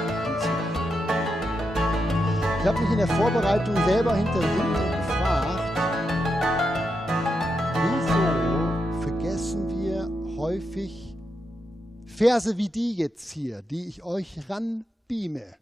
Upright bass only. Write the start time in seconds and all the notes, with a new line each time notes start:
0.08 A1
0.75 E2
1.42 A1
1.75 A1
2.08 G#1
2.42 F#1
2.75 E1
3.42 B1
4.08 E1
4.75 C#2
5.09 B1
5.42 A1
6.09 E1
6.75 A1
7.41 E1
8.08 A1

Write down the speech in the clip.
anzugehen. Ich habe mich in der Vorbereitung selber hintersinnt und gefragt, wieso vergessen wir häufig Verse wie die jetzt hier, die ich euch ranbeame?